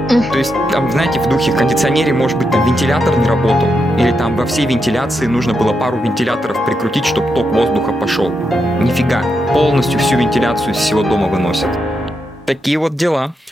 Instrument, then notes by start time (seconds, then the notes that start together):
grand piano
Already playing: G#1 D#3 G#3 C4 G#4 D#5 G#5
0.07 G#3
0.20 D#3
0.30 G#3 C#5 C#6
0.45 D#3
0.54 F3 C5 G#5 C6
0.70 G#3
0.83 D#3
0.96 D#2
1.06 D#2 A#4 G5 A#5
1.21 A#3
1.33 D#3
1.46 C#4
1.56 A#3 G4 D#5 G5
1.69 D#3
1.81 A#3
1.94 D#3
2.07 F3
2.19 A#3
2.31 D#3
2.43 A#2
2.52 F2 C5 G#5 C6
2.66 G#3
2.79 C3
2.91 C4
3.01 G#3 A#4 A#5
3.15 C3
3.26 G#3
3.38 C3
3.48 F2 G#4 F5 G#5
3.63 G#3
3.76 D3
3.89 A#3
3.99 D#2 F4 C5 F5
4.14 G#3
4.27 D#3
4.40 C4
4.51 G#3 D#4 C5 D#5
4.66 D#3
4.80 G#3
4.92 D#3
5.05 D#2
5.18 G3
5.30 D#3
5.43 A#3
5.54 G#2 G#4 D#5 G#5
5.70 C4
5.82 G#3
5.95 D#4
6.07 C4
6.19 G#3
6.29 C4 C#5 C#6
6.44 G#3
6.54 A#3 C5 G#5 C6
6.69 C4
6.82 G#3
6.94 D#3
7.03 D#2 A#4 G5 A#5
7.19 A#3
7.31 D#3
7.42 C#4
7.53 A#3 G4 D#5 G5
7.67 D#3
7.80 A#3
7.91 D#3
8.04 F3
8.17 A#3
8.28 D#3
8.41 A#2
8.51 F2 F4 C5 F5
8.64 G#3
8.77 C3
8.89 C4
9.01 G#3
9.12 C3
9.23 G#3 A#4 A#5
9.37 C3
9.47 C#2 G#4 F5 G#5
9.62 G#3
9.75 F3
9.88 C#4
9.98 D#2 G#4 D#5 G#5
10.13 G#3
10.26 D#3
10.39 C4
10.53 G#3
10.66 D#3
10.76 G#3 D#4 D#5
10.92 D#3
11.04 D#2 G4 D#5 G5
11.20 A#3
11.35 D#3
11.49 C#4
11.60 G#1 D#2 G#3 C4 D#4 G#4 G#5